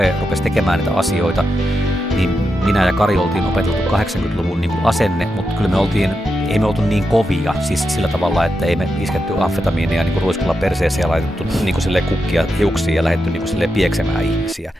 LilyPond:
<<
  \new Staff \with { instrumentName = "Grand piano" } { \time 4/4 \key a \mixolydian \tempo 4 = 116 g''2~ g''8 r4. | r4 \tuplet 3/2 { <dis''' e'''>8 d'''8 c'''8 a''8 g''8 e''8 d''8 <c'' e''>4 } | r4 a''8 a''4 fis''4 e''8 | fis''8 e''8 d''4 r8 e''8 fis''4 |
g''4. g''8 e''4 d''4 | e''8 fis''2. r8 | r1 | }
  \new Staff \with { instrumentName = "Tonewheel organ" } { \time 4/4 \key a \mixolydian << { <g' d'' d'''>1 | <a' e'' e'''>1 | r1 | r1 |
r1 | r1 | r1 | } \\ { b''1~ | b''1 | r1 | r1 |
r1 | r1 | r1 | } >> }
  \new Staff \with { instrumentName = "Reed electric piano" } { \time 4/4 \key a \mixolydian <g' b' d''>8 r8 <g' b' d''>8 r8 <g' b' d''>8 r8 <g' b' d''>8 r8 | <a' b' e''>8 r8 <a' b' e''>8 r8 <a' b' cis''>8 r8 <a' b' e''>8 r8 | r1 | r1 |
r1 | r1 | r1 | }
  \new Staff \with { instrumentName = "Twelve-string acoustic guitar" } { \time 4/4 \key a \mixolydian <g, d g b d' g'>8 <g b d' g'>8 <g b d' g'>8 <g b d' g'>4. <g b d' g'>8 <g b d' g'>8 | <e, b, e b e' a'>8 <e b e' a'>8 <e b e' a'>8 <e b e' a'>4. <e b e' a'>8 <e b e' a'>8 | <a, e a cis' a'>8 <a cis' a'>8 <e a cis' a'>8 <a cis' a'>4. <e a cis' a'>8 <a cis' a'>8 | <d a d' fis'>8 <a d' fis'>8 <d a d' fis'>8 <a d' fis'>4. <d a d' fis'>8 <a d' fis'>8 |
<g, d g b d' g'>8 <g b d' g'>8 <g b d' g'>8 <g b d' g'>4. <g b d' g'>8 <g b d' g'>8 | <a, fis a cis' fis'>8 <a cis' fis'>8 <fis a cis' fis'>8 <a cis' fis'>4. <fis a cis' fis'>8 <a cis' fis'>8 | <a, e a cis' e'>8 <a cis' e'>8 <e a cis' e'>8 <a cis' e'>4. <e a cis' e'>8 <a cis' e'>8 | }
  \new Staff \with { instrumentName = "Overdriven electric guitar" } { \time 4/4 \key a \mixolydian g,4 g8 b8 d'8 b8 g'8 b8 | e,4 e8 a8 b8 a8 a'8 a8 | a,4 e8 a8 cis'8 a8 a'8 a8 | d4 d8 a8 d'8 a8 fis'8 a8 |
g,4 g8 b8 d'8 b8 g'8 b8 | a,4 fis8 a8 cis'8 a8 fis'8 a8 | a,4 e8 a8 cis'8 a8 e'8 a8 | }
  \new Staff \with { instrumentName = "Fingered electric bass" } { \clef bass \time 4/4 \key a \mixolydian g,,8 d,4. g,8 g,,4. | e,,8 b,,4. e,8 e,,4. | a,,8 e,4. a,8 a,,4. | d,8 a,,4. d8 d,4. |
g,,8 d,4. g,8 g,,4. | a,,8 cis,4. a,8 e,,8 fis,,8 a,,8 | a,,8 e,4. a,8 a,,4. | }
>>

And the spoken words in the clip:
rupesi tekemään näitä asioita, niin minä ja Kari oltiin opeteltu 80-luvun niin kuin asenne, mutta kyllä me mm. oltiin, ei me oltu niin kovia, siis sillä tavalla, että ei me isketty amfetamiinia niin kuin ruiskulla perseeseen ja laitettu niin kuin sille kukkia hiuksiin ja lähdetty niin kuin sille pieksemään ihmisiä.